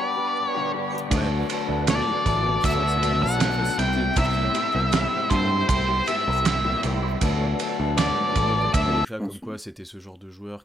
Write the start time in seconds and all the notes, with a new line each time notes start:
Already playing: G3 B3 B4 D5 G5 B5
0.00 D4 G4 D5
0.16 G3 B3 D4 G4
0.49 C#5
0.55 G2 D3 G3 B3 D4 G4
0.73 G3 B3 D4 G4
0.93 G3 B3 D4 G4
1.11 D2 D3 F#3 A3 B3 A4 B4 F#5 A5, kick, ride, maracas
1.50 F#3 A3 B3 A4, ride, maracas
1.69 D2 A3 B3 A4
1.87 D3 F#3 A3 B3 A4 D5, snare, ride, maracas
2.25 A1 F#3 A3 B3 A4, kick, ride, maracas
2.44 A3 B3 A4
2.64 D2 E5, kick, ride, maracas
2.81 A3 B3 A4
3.01 F#3 A3 B3 A4, ride, maracas
3.20 B1 A3 B3 A4 F#5
3.40 snare, ride, maracas
3.58 D3 F#3 A3 B3 A4
3.77 C2 C3 G3 B3 E4 G4 E5 G5 B5 C6, ride, maracas
3.96 B3 E4 G4
4.16 C2 C3 G3 B3 E4 G4 E5, kick, ride, maracas
4.54 G3 B3 E4 G4, ride, maracas
4.73 C2 B3 E4 G4
4.92 C3 G3 B3 E4 G4, snare, ride, maracas
5.30 G2 G3 B3 E4 G4 C5, kick, ride, maracas
5.50 B3 E4 G4
5.69 C2 C5, kick, ride, maracas
5.88 B3 E4 G4
6.07 G3 B3 E4 G4 E5, ride, maracas
6.26 C2 B3 E4 G4
6.45 snare, ride, maracas
6.64 C3 G3 B3 E4 G4
6.83 C2 G3 B3 E4 G4, ride, maracas
7.03 B3 E4 G4
7.21 D2 D3 F#3 A3 B3 A4 B4 D5 A5, kick, ride, maracas
7.59 F#3 A3 B3 A4, ride, maracas
7.80 D2 A3 B3 A4
7.98 D3 F#3 A3 B3 A4 D5, snare, ride, maracas
8.36 A1 F#3 A3 B3 A4, kick, ride, maracas
8.55 A3 B3 A4
8.74 D2 E5, kick, ride, maracas
8.93 A3 B3 A4